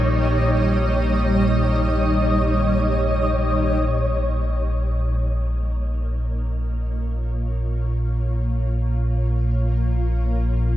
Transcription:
0.00 3.89 A#1 medium
0.00 3.90 A#2 medium
0.00 3.91 G3 medium
0.00 6.74 D#4 medium
0.00 3.91 C#5 medium
0.00 6.73 D#5 medium
3.89 10.76 A#1 medium
3.89 10.76 A#2 medium
3.89 10.76 A#3 medium
5.61 10.76 C#5 medium
5.82 10.76 F4 medium

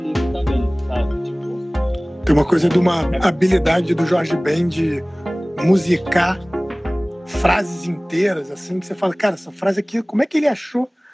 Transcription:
0.00 0.46 F3 medium
0.00 0.46 C4 medium
0.00 0.46 G#4 medium
0.15 0.43 C2 medium
0.15 0.35 G#3 medium
0.15 0.35 C4 medium
0.15 0.35 F4 medium
0.15 0.26 G#4 medium
0.15 cross-stick medium
0.15 snare loud
0.15 closed hi-hat medium
0.15 high bongo soft
0.32 kick medium
0.47 1.04 C#2 loud
0.47 1.73 C#3 medium
0.47 0.92 G#3 loud
0.47 1.73 G#3 medium
0.47 0.92 C#4 medium
0.47 1.73 F4 medium
0.47 0.92 F4 loud
0.47 0.93 G4 loud
0.47 kick loud
0.47 closed hi-hat medium
0.47 high bongo medium
0.79 closed hi-hat medium
0.96 1.11 G#3 medium
0.96 1.11 C#4 medium
0.96 1.11 F4 medium
0.96 kick loud
0.96 high bongo medium
1.11 1.22 F4 medium
1.43 1.54 F4 medium
1.74 3.01 F2 medium
1.74 3.01 C3 medium
1.74 2.34 G#3 medium
1.74 3.01 G#3 medium
1.74 2.34 C4 medium
1.74 2.34 F4 loud
1.74 1.86 C5 loud
1.74 kick loud
1.74 closed hi-hat medium
2.23 2.34 G#4 medium
2.23 kick medium
2.38 closed hi-hat medium
2.70 2.90 G#3 medium
2.70 2.90 C4 medium
2.70 2.90 F4 medium
2.70 2.82 A#4 medium
2.70 cross-stick medium
2.70 snare loud
3.02 4.29 A#2 medium
3.02 4.29 F3 medium
3.02 3.47 A#3 loud
3.02 4.29 C#4 medium
3.02 3.47 C#4 medium
3.02 3.47 F4 loud
3.02 3.14 C5 medium
3.02 kick medium
3.02 closed hi-hat medium
3.51 3.70 A#3 medium
3.51 3.70 C#4 medium
3.51 3.70 F4 medium
3.51 3.61 A#4 medium
3.51 kick medium
3.66 cross-stick medium
3.66 snare loud
3.66 closed hi-hat medium
3.83 3.93 G#4 medium
3.98 4.18 A#3 medium
3.98 4.18 C#4 medium
3.98 4.18 F4 medium
4.15 4.25 G4 medium
4.30 5.56 F2 medium
4.30 5.56 C3 medium
4.30 5.56 G#3 medium
4.30 4.89 G#3 medium
4.30 4.89 C4 medium
4.30 4.89 F4 loud
4.79 4.89 G#4 medium
5.26 5.46 G#3 medium
5.26 5.46 C4 medium
5.26 5.46 F4 medium
5.26 5.37 A#4 medium
5.43 5.53 G#4 medium
5.58 6.84 C#2 medium
5.58 6.84 G#2 medium
5.58 6.84 F3 medium
5.58 6.02 G#3 medium
5.58 6.03 C#4 medium
5.58 6.03 F4 loud
5.58 5.69 C5 medium
5.90 6.01 A#4 medium
6.06 6.25 G#3 medium
6.06 6.25 C#4 medium
6.06 6.25 F4 medium
6.22 cross-stick medium
6.53 6.73 G#3 medium
6.53 6.73 C#4 medium
6.53 6.74 F4 medium
6.53 6.65 G#4 medium
6.70 cross-stick medium
6.70 snare loud
6.85 10.09 F3 medium
6.85 7.04 G#3 medium
6.85 10.08 C4 medium
6.85 7.04 C4 medium
6.85 7.04 F4 medium
6.85 10.09 G#4 medium
6.85 7.04 G#4 medium
6.85 kick loud
6.85 snare medium
7.34 10.57 G#3 medium
7.34 10.58 C4 medium
7.34 10.58 F4 medium
7.34 8.73 G#4 medium
7.34 kick medium
7.34 crash medium

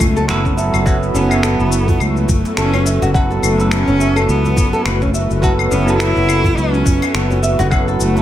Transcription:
0.00 0.30 C#2 medium
0.00 0.28 F#3 medium
0.00 8.21 F#3 medium
0.00 0.57 A3 medium
0.00 0.29 B3 medium
0.00 0.30 E4 medium
0.00 8.21 F#4 medium
0.00 0.15 A4 loud
0.00 0.30 A4 loud
0.00 8.21 A4 medium
0.00 1.75 C#5 medium
0.00 8.21 E5 medium
0.00 kick loud
0.00 djembe bass loud
0.00 claves medium
0.00 shaker medium
0.16 0.28 A4 medium
0.16 shaker soft
0.28 0.69 F#1 medium
0.28 0.54 F#3 loud
0.28 0.55 B3 loud
0.28 0.55 E4 loud
0.28 0.55 A4 loud
0.28 0.44 B4 medium
0.28 finger snap loud
0.28 shaker soft
0.45 0.52 C#4 medium
0.45 kick medium
0.45 shaker soft
0.57 0.83 F#3 medium
0.57 0.83 B3 medium
0.57 0.84 E4 medium
0.57 0.84 A4 medium
0.57 0.73 E5 medium
0.57 djembe tone soft
0.57 shaker medium
0.73 1.11 F#1 medium
0.73 djembe tone soft
0.73 claves medium
0.73 shaker soft
0.86 1.27 F#3 medium
0.86 1.27 B3 medium
0.86 1.27 E4 medium
0.86 0.95 F#4 loud
0.86 1.28 A4 loud
0.86 kick loud
0.86 shaker soft
1.03 shaker soft
1.14 1.55 F#1 loud
1.14 2.03 B3 medium
1.14 1.42 C#4 medium
1.14 shaker medium
1.29 3.11 F#3 medium
1.29 3.11 B3 medium
1.29 3.12 E4 medium
1.29 claves medium
1.29 shaker soft
1.33 3.13 A4 medium
1.43 1.99 A4 medium
1.43 finger snap medium
1.43 shaker soft
1.59 1.97 F#1 medium
1.59 8.21 B4 medium
1.59 shaker soft
1.72 shaker medium
1.88 kick medium
1.88 djembe tone soft
1.88 djembe bass medium
1.88 shaker soft
2.00 2.25 C#2 medium
2.00 2.57 A3 medium
2.00 claves medium
2.00 shaker soft
2.17 shaker soft
2.29 2.42 F#1 medium
2.29 kick loud
2.29 djembe bass medium
2.29 shaker medium
2.45 djembe slap medium
2.45 shaker soft
2.57 2.98 F#1 medium
2.57 2.99 C#4 loud
2.57 2.72 A4 medium
2.57 finger snap medium
2.57 shaker soft
2.74 2.81 C#4 medium
2.74 djembe tone medium
2.74 claves medium
2.74 shaker soft
2.86 3.01 E5 medium
2.86 shaker medium
3.02 3.39 F#1 medium
3.02 3.09 F#4 loud
3.02 djembe slap medium
3.02 shaker soft
3.14 3.25 F#3 medium
3.14 3.25 B3 medium
3.14 3.25 E4 medium
3.14 3.26 A4 loud
3.14 3.30 F#5 medium
3.14 kick loud
3.14 shaker soft
3.30 3.86 A4 medium
3.30 shaker soft
3.43 3.83 F#1 loud
3.43 3.74 A3 loud
3.43 djembe slap soft
3.43 claves medium
3.43 shaker medium
3.57 5.39 F#3 medium
3.57 5.40 B3 medium
3.57 5.40 E4 medium
3.57 djembe slap soft
3.57 shaker soft
3.61 5.41 A4 medium
3.71 4.28 C#4 loud
3.71 finger snap medium
3.71 shaker soft
3.87 4.25 F#1 medium
3.87 3.95 C#4 medium
3.87 shaker soft
4.00 4.16 E5 medium
4.00 shaker medium
4.16 4.72 A4 loud
4.16 claves medium
4.16 shaker soft
4.29 4.53 C#2 loud
4.29 4.87 B3 loud
4.29 shaker soft
4.45 djembe tone medium
4.45 shaker soft
4.56 4.71 F#1 medium
4.56 kick loud
4.56 djembe bass medium
4.56 shaker medium
4.73 4.85 A4 loud
4.73 shaker soft
4.85 5.26 F#1 medium
4.85 5.31 A3 medium
4.85 5.00 B4 medium
4.85 finger snap medium
4.85 claves medium
4.85 shaker soft
5.02 5.09 C#4 medium
5.02 kick medium
5.02 shaker soft
5.14 5.30 E5 medium
5.14 djembe tone soft
5.14 shaker medium
5.31 5.68 F#1 medium
5.31 djembe tone soft
5.31 shaker soft
5.42 5.83 F#3 medium
5.42 5.84 B3 medium
5.42 5.84 E4 medium
5.42 5.52 F#4 loud
5.42 5.84 A4 loud
5.42 kick loud
5.42 shaker soft
5.59 claves medium
5.59 shaker soft
5.71 6.12 F#1 loud
5.71 5.98 B3 loud
5.71 5.99 C#4 medium
5.71 shaker medium
5.86 7.68 F#3 medium
5.86 7.68 B3 medium
5.86 7.69 E4 medium
5.86 7.70 A4 medium
5.86 shaker soft
5.99 6.58 E4 loud
5.99 6.56 A4 medium
5.99 finger snap loud
5.99 shaker soft
6.16 6.54 F#1 medium
6.16 shaker soft
6.29 claves medium
6.29 shaker medium
6.44 kick medium
6.44 djembe tone soft
6.44 djembe bass medium
6.44 shaker soft
6.57 6.81 C#2 medium
6.57 7.16 C#4 loud
6.57 shaker soft
6.74 shaker soft
6.86 6.99 F#1 medium
6.86 kick loud
6.86 djembe bass medium
6.86 shaker medium
7.02 djembe slap medium
7.02 claves medium
7.02 shaker soft
7.14 7.55 F#1 loud
7.14 7.59 B3 medium
7.14 7.29 A4 medium
7.14 finger snap loud
7.14 shaker soft
7.30 7.38 C#4 medium
7.30 djembe tone medium
7.30 shaker soft
7.43 7.59 E5 medium
7.43 shaker medium
7.59 7.97 F#1 loud
7.59 7.66 F#4 loud
7.59 djembe slap medium
7.59 shaker soft
7.71 7.82 F#3 medium
7.71 7.82 B3 medium
7.71 7.82 E4 medium
7.71 7.83 A4 loud
7.71 7.87 F#5 medium
7.71 kick loud
7.71 claves medium
7.71 shaker soft
7.88 8.21 A4 medium
7.88 shaker soft
7.99 8.21 F#1 loud
7.99 8.21 A3 loud
7.99 djembe slap soft
7.99 shaker medium
8.14 8.21 F#3 medium
8.14 8.21 B3 medium
8.14 8.21 E4 medium
8.14 djembe slap soft
8.14 shaker soft

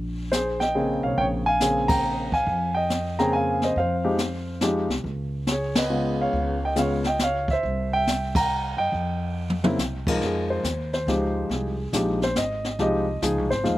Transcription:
0.00 0.99 A#1 medium
0.32 0.60 G#4 medium
0.32 0.58 C5 medium
0.32 snare medium
0.32 hi-hat pedal soft
0.60 1.01 D#5 medium
0.60 1.00 G5 medium
0.60 snare soft
0.75 1.41 C#3 medium
0.75 1.41 A#3 medium
0.75 1.41 C4 medium
0.75 1.41 G#4 medium
1.03 1.16 B1 medium
1.03 1.18 C#5 medium
1.03 1.18 F5 medium
1.18 2.43 A#1 medium
1.18 1.27 C#5 medium
1.18 1.24 G5 medium
1.18 brush sweep soft
1.18 kick soft
1.46 1.87 F5 medium
1.46 1.86 G#5 loud
1.60 2.27 C#3 medium
1.60 2.27 A#3 soft
1.60 2.27 C4 medium
1.60 2.27 G#4 medium
1.60 snare medium
1.60 hi-hat pedal medium
1.88 2.30 G5 medium
1.88 2.33 A#5 loud
1.88 kick medium
1.88 ride medium
2.32 2.74 F5 medium
2.32 2.73 G#5 medium
2.32 kick medium
2.47 3.72 F2 medium
2.47 brush sweep soft
2.47 kick soft
2.75 3.16 D#5 medium
2.75 3.15 G5 medium
2.90 snare medium
2.90 hi-hat pedal soft
3.19 3.73 C#3 medium
3.19 3.73 A#3 medium
3.19 3.73 C4 medium
3.19 3.73 G#4 medium
3.19 3.33 G5 medium
3.19 3.33 A#5 medium
3.19 snare soft
3.33 3.61 F5 medium
3.33 3.62 G#5 medium
3.62 3.77 C5 medium
3.62 3.77 D#5 medium
3.62 snare soft
3.76 4.86 F2 medium
3.76 4.88 C5 medium
3.76 4.87 F5 medium
3.76 brush sweep soft
3.76 kick soft
4.04 4.17 F3 medium
4.04 4.17 G#3 medium
4.04 4.18 D#4 medium
4.04 4.17 G4 medium
4.18 snare medium
4.18 hi-hat pedal soft
4.61 4.87 F3 medium
4.61 4.88 G#3 medium
4.61 4.87 D#4 medium
4.61 4.88 G4 medium
4.61 snare medium
4.61 hi-hat pedal medium
4.89 5.03 C2 medium
4.89 snare soft
5.04 6.29 C#2 medium
5.04 brush sweep soft
5.04 kick soft
5.47 snare medium
5.47 hi-hat pedal soft
5.52 5.76 G#4 medium
5.52 5.79 C#5 medium
5.75 6.17 B4 medium
5.75 6.17 D#5 medium
5.75 snare medium
5.75 ride medium
5.89 6.56 C#3 medium
5.89 6.56 G#3 medium
5.89 6.56 B3 medium
5.89 6.56 F4 medium
6.21 6.60 C#5 medium
6.21 6.60 F5 medium
6.33 7.58 C#2 medium
6.33 brush sweep soft
6.33 kick soft
6.65 6.78 D#5 medium
6.65 6.77 G5 medium
6.76 7.02 C#3 medium
6.76 7.02 G#3 medium
6.76 7.02 B3 medium
6.76 7.02 F4 medium
6.76 7.07 F5 medium
6.76 snare medium
6.76 hi-hat pedal medium
6.80 7.05 C#5 medium
7.04 7.20 G5 medium
7.04 snare soft
7.08 7.20 D#5 medium
7.19 snare medium
7.19 hi-hat pedal medium
7.24 7.49 C#5 medium
7.24 7.48 F5 medium
7.48 7.89 E5 medium
7.48 kick medium
7.53 7.91 C5 medium
7.63 8.73 C2 medium
7.63 brush sweep soft
7.63 kick soft
7.93 8.33 E5 medium
7.93 8.32 G5 loud
8.07 snare medium
8.07 hi-hat pedal medium
8.35 8.76 G5 medium
8.35 8.80 A#5 loud
8.35 kick medium
8.35 ride medium
8.77 8.91 F#2 medium
8.77 9.75 D#5 medium
8.77 10.03 G5 medium
8.92 9.74 F2 medium
8.92 brush sweep soft
8.92 kick soft
9.50 mid tom medium
9.64 9.77 C#3 medium
9.64 9.77 A#3 medium
9.64 9.77 C4 medium
9.64 9.77 E4 medium
9.64 mid tom medium
9.78 10.18 C2 medium
9.78 snare medium
9.78 hi-hat pedal soft
10.07 10.62 F3 medium
10.07 10.62 G#3 medium
10.07 10.62 D#4 medium
10.07 10.62 A#4 medium
10.07 kick medium
10.07 crash medium
10.21 10.62 F2 medium
10.21 brush sweep soft
10.21 kick soft
10.21 snare soft
10.25 10.51 G#4 medium
10.50 10.90 C5 medium
10.63 11.05 D#2 medium
10.63 kick soft
10.63 snare medium
10.63 hi-hat pedal soft
10.93 11.47 C5 medium
10.93 snare soft
11.07 11.48 C#2 medium
11.07 11.73 F3 medium
11.07 11.73 G#3 soft
11.07 11.73 D#4 medium
11.07 11.73 G4 medium
11.07 kick soft
11.07 snare soft
11.49 11.91 C2 medium
11.49 11.91 G#4 medium
11.49 brush sweep soft
11.49 kick soft
11.49 snare soft
11.92 12.34 A#1 medium
11.92 12.19 F3 medium
11.92 12.19 G#3 medium
11.92 12.19 D#4 medium
11.92 12.19 G4 medium
11.92 kick soft
11.92 snare medium
11.92 hi-hat pedal medium
12.22 12.37 C5 medium
12.22 snare soft
12.36 12.77 G#1 medium
12.36 12.77 D#5 medium
12.36 kick soft
12.36 snare medium
12.36 hi-hat pedal soft
12.64 snare soft
12.79 13.21 C2 medium
12.79 13.05 F3 medium
12.79 13.05 G#3 medium
12.79 13.05 D#4 medium
12.79 13.05 G4 medium
12.79 13.48 D#5 medium
12.79 brush sweep soft
12.79 kick soft
12.79 snare soft
13.22 13.38 C#2 medium
13.22 13.48 F3 medium
13.22 13.48 G#3 medium
13.22 13.48 D#4 medium
13.22 13.48 G#4 medium
13.22 kick soft
13.22 snare medium
13.22 hi-hat pedal medium
13.38 13.51 C2 medium
13.50 13.64 G#1 medium
13.50 13.77 C5 medium
13.50 snare soft
13.64 13.77 D#2 medium
13.64 13.77 F3 medium
13.64 13.77 G#3 medium
13.64 13.77 D#4 medium
13.64 13.77 F4 medium
13.64 kick soft
13.64 snare soft

